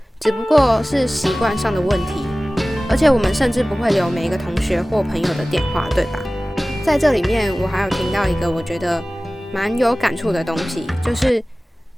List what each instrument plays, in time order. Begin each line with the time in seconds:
0.25 clean electric guitar A4
0.58 fingered electric bass D2, steel-string acoustic guitar D3, kick, open hi-hat
0.90 fingered electric bass D2, steel-string acoustic guitar F#4
1.23 fingered electric bass D2, steel-string acoustic guitar A3, clean electric guitar F#4, snare, open hi-hat
1.56 fingered electric bass D2
1.90 fingered electric bass D2, steel-string acoustic guitar D4, clean electric guitar F#4, kick, open hi-hat
2.10 clean electric guitar G4
2.22 fingered electric bass D2, steel-string acoustic guitar D3
2.57 fingered electric bass C2, steel-string acoustic guitar A3, clean electric guitar A4, snare, open hi-hat
2.77 clean electric guitar C5
2.90 fingered electric bass D2, steel-string acoustic guitar D3, kick
3.23 fingered electric bass D2, steel-string acoustic guitar D3, clean electric guitar D5, kick, open hi-hat
3.57 fingered electric bass D2, steel-string acoustic guitar F#4
3.90 fingered electric bass C3, steel-string acoustic guitar A3, snare, open hi-hat
4.23 fingered electric bass D2, steel-string acoustic guitar F#4
4.57 fingered electric bass D2, steel-string acoustic guitar D4, kick, open hi-hat
4.90 fingered electric bass D2, steel-string acoustic guitar D3
5.24 fingered electric bass D3, steel-string acoustic guitar A3, snare, open hi-hat
5.57 fingered electric bass F#1, steel-string acoustic guitar D3, clean electric guitar B4, kick
5.91 fingered electric bass G1, steel-string acoustic guitar G2, kick, open hi-hat
6.24 fingered electric bass G1, steel-string acoustic guitar G4
6.57 fingered electric bass G1, steel-string acoustic guitar G3, clean electric guitar G4, snare, open hi-hat
6.90 fingered electric bass G1, steel-string acoustic guitar G4
7.23 fingered electric bass G1, steel-string acoustic guitar B3, clean electric guitar G4, kick, open hi-hat
7.57 fingered electric bass G1, steel-string acoustic guitar E3
7.90 fingered electric bass E1, steel-string acoustic guitar G3, clean electric guitar B4, snare, open hi-hat
8.24 fingered electric bass E2, steel-string acoustic guitar E3, kick
8.58 steel-string acoustic guitar G2
8.91 steel-string acoustic guitar G4
9.25 steel-string acoustic guitar G3
9.58 steel-string acoustic guitar G4
9.91 steel-string acoustic guitar B3
10.23 steel-string acoustic guitar E3
10.56 steel-string acoustic guitar G3, snare
10.89 steel-string acoustic guitar D3, mid tom
11.05 floor tom
11.22 fingered electric bass D2, steel-string acoustic guitar D3, kick, crash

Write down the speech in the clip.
只不过是习惯上的问题。而且我们甚至不会留每一个同学或朋友的电话，对吧？在这里面，我还有听到一个我觉得蛮有感触的东西，就是